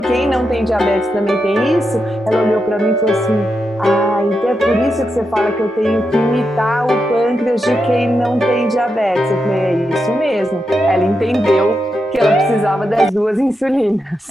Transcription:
0.03 bass clarinet D2, ukulele D#4 F#4 A4 C5
0.79 ukulele D#4 F#4 A4 C5 F#5
1.26 ukulele D#4 F#4 A4 D5
1.55 bass clarinet A2, ukulele D#4 F#4 A4 C5
2.31 ukulele D#4 F#4 A4 C5, vibraphone D#5
2.79 ukulele D#4 F#4 A4, vibraphone D5
3.07 bass clarinet A2, ukulele E4 G4 A4 C#5, vibraphone G4
3.83 ukulele E4 G4 A4 C#5
4.31 ukulele E4 G4 C#5
4.60 bass clarinet E2, ukulele E4 G4 A4 C#5 E5
5.36 ukulele E4 G4 A4 C#5
5.84 bass clarinet F#2, ukulele E4 G4 C#5
5.98 bass clarinet E2
6.12 bass clarinet D3, ukulele D4 G4 A4 C5
6.89 ukulele D4 G4 A4 C5 D5
7.37 ukulele D4 A4 C5
7.63 bass clarinet A2, ukulele D4 G4 A4 F5
7.67 ukulele C5
8.25 ukulele D#5
8.40 ukulele D4 G4 A4 C5 D5
8.88 ukulele D4 A4 C5
9.15 bass clarinet C3, ukulele D#4 G4 A#4 C5
9.91 ukulele D#4 G4 A#4 C5
9.96 ukulele D#5
10.39 ukulele D#4 G4 C5
10.68 bass clarinet G2, ukulele D#4 G4 A#4 C5
10.72 ukulele E5
10.89 ukulele F5
11.34 ukulele D#5
11.44 ukulele D#4 G4 A#4 C5 D#5
11.93 ukulele D#4 G4 C5
12.20 bass clarinet D3, ukulele D4 G4 A#4 D5
12.24 ukulele G5
12.97 ukulele D4 G4 A#4 D5 F5

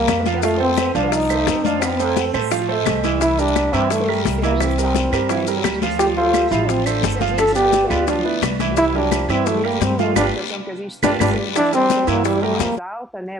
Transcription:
Already playing: grand piano G3 G4 A#4, trombone A#3
0.07 upright bass F2, high bongo, low bongo, high conga, short guiro, claves, maracas
0.26 grand piano F3 F4 F5, high bongo, high conga, short guiro, maracas
0.42 grand piano F3 F4 F5, trombone A3, high bongo, high conga, long guiro, maracas
0.60 grand piano A3 A4 C5, trombone C4, high bongo, high conga
0.77 high bongo, high conga, short guiro, claves, maracas
0.95 upright bass C2, grand piano F3 F4 F5, trombone D4, high bongo, high conga, short guiro, maracas
1.12 trombone D#4, high bongo, high conga, long guiro, maracas
1.30 grand piano A3 A4 C5, high bongo, high conga, claves, maracas
1.47 upright bass F2, high bongo, low bongo, high conga, short guiro, maracas
1.65 grand piano F3 F4 F5, trombone D4, high conga, short guiro, maracas
1.82 trombone C4, high bongo, high conga, long guiro, claves, maracas
1.99 grand piano A3 A4 C5, high conga, maracas
2.16 high bongo, high conga, short guiro, maracas
2.34 upright bass A2, grand piano A3 A4 C5, high bongo, high conga, short guiro, claves, maracas
2.51 grand piano F3 F4 F5, high bongo, high conga, long guiro, maracas
2.68 grand piano A3 A4 C5, high bongo, high conga
2.86 upright bass C2, high bongo, low bongo, high conga, short guiro, claves, maracas
3.04 grand piano E3 E4 E5, high bongo, high conga, short guiro, maracas
3.21 grand piano E3 E4 E5, trombone E4, high bongo, high conga, long guiro, maracas
3.38 grand piano G3 G4 A#4, trombone D4, high bongo, high conga, maracas
3.56 high bongo, high conga, short guiro, claves, maracas
3.73 upright bass G2, grand piano E3 E4 E5, trombone C4, high bongo, high conga, short guiro, maracas
3.90 trombone A3, high bongo, high conga, long guiro, maracas
4.08 grand piano G3 G4 A#4, high bongo, high conga, claves
4.25 upright bass C2, high bongo, low bongo, high conga, short guiro, maracas
4.42 grand piano E3 E4 E5, trombone A#3, high conga, short guiro, maracas
4.60 trombone C4, high bongo, high conga, long guiro, claves, maracas
4.78 grand piano G3 G4 A#4, high conga, maracas
4.95 high bongo, high conga, short guiro, maracas
5.12 upright bass G2, grand piano G3 G4 A#4, high bongo, high conga, short guiro, claves, maracas
5.29 grand piano E3 E4 E5, high bongo, high conga, long guiro, maracas
5.47 grand piano G3 G4 A#4, high bongo, high conga, maracas
5.64 upright bass D2, high bongo, low bongo, high conga, short guiro, claves, maracas
5.82 grand piano F3 F4 F5, high bongo, high conga, short guiro, maracas
5.99 grand piano F3 F4 F5, trombone G4, high bongo, high conga, long guiro, maracas
6.16 grand piano A3 A4 C5, trombone F4, high bongo, high conga
6.34 high bongo, high conga, short guiro, claves, maracas
6.50 upright bass A1, grand piano F3 F4 F5, trombone E4, high bongo, high conga, short guiro, maracas
6.68 trombone C4, high bongo, high conga, long guiro, maracas
6.86 grand piano A3 A4 C5, trombone D4, high bongo, high conga, claves, maracas
7.03 upright bass G1, high bongo, low bongo, high conga, short guiro, maracas
7.21 grand piano F3 F4 F5, high conga, short guiro, maracas
7.38 trombone A4, high bongo, high conga, long guiro, claves, maracas
7.55 grand piano B3 B4 D5, trombone G4, high conga, maracas
7.73 high bongo, high conga, short guiro, maracas
7.89 upright bass D2, grand piano B3 B4 D5, trombone F4, high bongo, high conga, short guiro, claves, maracas
8.07 grand piano F3 F4 F5, trombone D4, high bongo, high conga, long guiro, maracas
8.25 grand piano B3 B4 D5, trombone E4, high bongo, high conga
8.42 upright bass C2, high bongo, low bongo, high conga, short guiro, claves, maracas
8.60 grand piano E3 E4 E5, high bongo, high conga, short guiro, maracas
8.77 grand piano E3 E4 E5, trombone E4, high bongo, long guiro, maracas
8.94 grand piano G3 G4 A#4, trombone D4, high bongo, high conga
9.12 high bongo, high conga, short guiro, claves, maracas
9.29 upright bass G2, grand piano E3 E4 E5, trombone C4, high bongo, high conga, short guiro, maracas
9.46 trombone A3, high bongo, high conga, long guiro, maracas
9.64 grand piano G3 G4 A#4, trombone A#3, high bongo, high conga, claves
9.80 upright bass G2, trombone C4, high bongo, low bongo, high conga, short guiro, maracas
9.99 grand piano F3 F4 F5, trombone A3, high conga, short guiro, maracas
10.15 upright bass G1, trombone D4, grand piano F4 G4 B4, low bongo, high conga, long guiro, claves, maracas
11.03 upright bass G1, trombone D4, grand piano F4 G4 B4, low bongo, high conga, long guiro, claves, maracas
11.20 upright bass G1, trombone D4, grand piano F4 G4 B4, low bongo, high conga, long guiro, claves, maracas
11.55 grand piano E3 E4 E5, trombone D4, high bongo, high conga, long guiro, maracas
11.72 grand piano G3 G4 A#4, trombone C4, high bongo, high conga, maracas
11.90 high bongo, high conga, short guiro, maracas
12.07 upright bass G2, grand piano E3 E4 E5, trombone A#3, high bongo, high conga, short guiro, maracas
12.25 trombone G3, high bongo, high conga, long guiro, maracas
12.42 grand piano G3 G4 A#4, trombone A3, high bongo, high conga
12.59 upright bass F2, trombone A#3, high bongo, low bongo, high conga, short guiro, maracas

